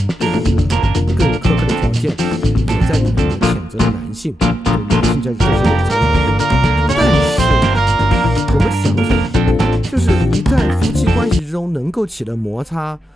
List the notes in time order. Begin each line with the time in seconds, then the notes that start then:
0.09 snare, shekere
0.20 F3 A#3 D4 F4 A4 A#4, open hi-hat, shekere
0.33 E3, high conga, shekere
0.45 F1 D3, kick, closed hi-hat, high conga, shekere
0.58 D3, kick, closed hi-hat, shekere
0.70 F3 A#3 D4 A#4, snare, closed hi-hat, high conga, shekere
0.83 G1 A#3 D4 A#4, kick, low conga, shekere
0.95 F1 D3 A#3 D4 F4 A#4, closed hi-hat, shekere
1.07 snare, high conga, shekere
1.20 A#1 C3 F3 A#3 D4 F4 A4 A#4, kick, closed hi-hat, shekere
1.33 closed hi-hat, shekere
1.44 A#1 F3 C4 D4 F4 A4, kick, closed hi-hat, low conga, shekere
1.58 D3 C4 D4 A4, snare, shekere
1.69 F3 C4 D4 A4, snare, closed hi-hat, high conga, shekere
1.82 A#2, kick, closed hi-hat, shekere
1.94 snare, closed hi-hat, shekere
2.07 snare, shekere
2.18 F3 C4 D4 F4 A4, snare, open hi-hat, low conga, shekere
2.31 E3, high conga, shekere
2.43 A1 D3, kick, snare, closed hi-hat, shekere
2.55 C3, kick, closed hi-hat, high conga, shekere
2.68 F3 D4 A4, muted clean electric guitar stroke, closed hi-hat, high conga, shekere
2.80 A#1 C4 D4 A4, kick, snare, closed hi-hat, low conga, shekere
2.92 A1 D3 C4 D4 F4 C5, closed hi-hat, shekere
3.05 closed hi-hat, high conga, shekere
3.17 D2 C3 F3 C4 D4 F4 A4, kick, closed hi-hat, shekere
3.30 closed hi-hat, high conga, shekere
3.41 A#1 A#2 D3 F3 A#3 D4 F4 A4 A#4, kick, snare, high conga, shekere
3.79 A#1 A#2 D3 F3 A#3 D4 F4 A4 A#4, kick, snare, high conga, shekere
4.41 A#1 A#2 D3 F3 A#3 D4 F4 A4 A#4, kick, snare, high conga, shekere
4.66 A#1 A#2 D3 F3 A#3 D4 F4 A4 A#4, kick, snare, high conga, shekere
4.90 A#1 A#2 D3 F3 A#3 D4 F4 A4 A#4, kick, snare, high conga, shekere
5.03 A#1 A#2 D3 F3 A#3 D4 F4 A#4, kick, snare, high conga, shekere
5.39 G1 G2 F3 G3 A#3 D4 F4 G4 A4 A#4, kick, closed hi-hat, high conga, shekere
5.51 G3 A#3 D4 F4 A4, kick, closed hi-hat
5.64 F1 F3 A#3 D4 A#4, snare, closed hi-hat, high conga, low conga, shekere
5.79 closed hi-hat
5.89 A#2 A#3 A#4, snare, closed hi-hat, high conga, shekere
6.01 D2, snare, closed hi-hat, high conga
6.13 F3 A#3 D4 F4 A4 A#4, kick, open hi-hat, high conga, low conga, shekere
6.27 G1 E3, closed hi-hat
6.38 A#2 D3 A#3 A#4, closed hi-hat, high conga, shekere
6.50 C2 C3, kick, closed hi-hat, high conga
6.63 F3 A#3 D4 F4 A4 A#4, kick, snare, closed hi-hat, shekere
6.76 D2, snare, closed hi-hat
6.88 D3 D4 D5, closed hi-hat, high conga, shekere
7.00 C2 A#3 D4 F4 G4 A#4, closed hi-hat, high conga
7.12 D2 C3 F3 A#3 D4 F4 A4 A#4, kick, open hi-hat, low conga, shekere
7.27 snare
7.38 A#1 C3 F3 C4 C5, kick, closed hi-hat, shekere
7.50 G3, kick, closed hi-hat
7.62 G1 F3 A#3 D4 A#4, snare, closed hi-hat, high conga, shekere
7.75 A#2 A#3 A#4, snare, closed hi-hat
7.87 closed hi-hat, high conga, shekere
7.99 G1 A#3 D4 F4 A#4, snare, closed hi-hat, high conga
8.11 F3 A#3 D4 A#4, kick, open hi-hat, high conga, low conga, shekere
8.24 A#1 E3
8.35 D3, closed hi-hat, high conga, shekere
8.48 G1 C3, kick, closed hi-hat, high conga
8.60 G2 F3 A#3 D4 A#4, kick, snare, closed hi-hat, shekere
8.72 D4 A#4, muted clean electric guitar stroke, closed hi-hat
8.84 D3, closed hi-hat, high conga, shekere
8.97 A#3 D4 F4 A4 A#4, closed hi-hat, high conga
9.09 F1 C3 F3 A#3 D4 A#4, kick, open hi-hat, low conga, shekere
9.23 snare
9.34 A#1 F3 C4 D4 F4 A4, kick, closed hi-hat, shekere
9.46 G3 C4 D4 F4 A4, kick, closed hi-hat
9.59 A1 F3 C4 D4 A4, snare, closed hi-hat, high conga, shekere
9.73 snare, closed hi-hat
9.84 snare, closed hi-hat, high conga, shekere
9.96 F2, closed hi-hat, high conga
10.08 F3 C4 D4 F4 G4 A4, muted clean electric guitar stroke, kick, open hi-hat, low conga, shekere
10.20 A#1 E3, closed hi-hat
10.33 D3, closed hi-hat, high conga, shekere
10.46 D2 C3, kick, closed hi-hat, high conga
10.58 F3 C4 D4 F4 A#4, kick, snare, closed hi-hat, shekere
10.69 F2, closed hi-hat
10.82 D3, closed hi-hat, high conga, low conga, shekere
10.94 D2 C4 D4 F4 C5, closed hi-hat
11.06 F2 C3 F3 C4 D4 F4 A4, kick, open hi-hat, low conga, shekere
11.21 snare
11.31 D2 F3, kick, closed hi-hat, high conga, shekere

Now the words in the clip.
给予了更苛刻的条件，也在里面呢谴责了男性，就是男性在这是有责任的。但是我们想想啊，就是一在夫妻关系之中能够起的摩擦